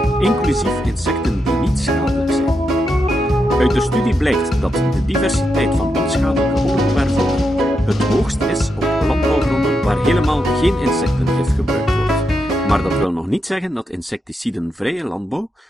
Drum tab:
HH |x-x-x-x-x-x-x-x-|x-x-x-x-x-x-x-x-|x-x-x-x-x-x-x-x-|x-x-x-x-x-x-x-o-|
SD |----r-------r---|----r-------r---|----r-------r---|----r-------r---|
BD |o---o---o---o---|o---o---o---o---|o---o---o---o---|o---o---o---o---|

HH |----------------|x-x-x-x-x-x-x-x-|x-x-x-x-x-x-x-x-|x-x-x-x-x-x-x-x-|
SD |ooooooooo----ooo|----r-------r---|----r-------r---|----r-------r---|
BD |o---o---o---o---|o---o---o---o---|o---o---o---o---|o---o---o---o---|